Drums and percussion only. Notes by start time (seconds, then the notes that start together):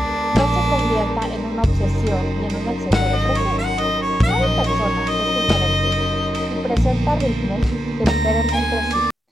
0.36 snare, ride
0.79 ride
1.22 ride
1.64 kick, ride
2.07 ride
2.50 ride
2.92 snare, ride
3.35 ride
3.78 ride
4.20 kick, ride
4.64 ride
5.07 ride
5.49 snare, ride
5.92 ride
6.35 ride
6.77 kick, ride
7.20 ride
7.63 kick, snare, ride
8.06 snare, ride
8.49 ride
8.91 ride